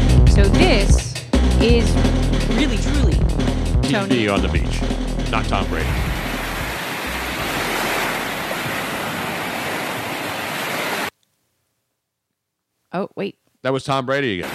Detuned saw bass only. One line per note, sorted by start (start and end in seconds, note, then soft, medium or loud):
0.08 0.24 B1 medium
0.27 0.52 E1 medium
0.54 0.88 E1 medium
0.90 0.97 B1 medium
1.33 1.49 B1 medium
1.51 1.60 B1 medium
1.69 2.39 E1 medium
2.41 2.57 D1 medium
2.58 2.93 E1 medium
2.94 3.10 B1 medium
3.12 3.38 E1 medium
3.39 3.73 E1 medium
3.74 3.82 B1 medium
4.37 4.48 B1 medium
4.46 4.54 E2 medium
4.55 5.25 E1 medium
5.26 5.42 D1 medium
5.44 5.78 E1 medium
5.80 5.96 B1 medium
5.97 6.23 E1 medium
6.25 6.59 E1 medium
6.60 6.68 B1 medium
7.05 7.21 B1 medium
7.23 7.31 B1 medium
7.40 8.10 E1 loud
8.12 8.28 D1 medium
8.30 8.64 E1 medium
8.66 8.82 B1 medium
8.83 9.09 E1 medium
9.11 9.45 E1 medium
9.46 9.54 B1 medium
10.08 10.17 E1 medium
10.18 10.25 A1 medium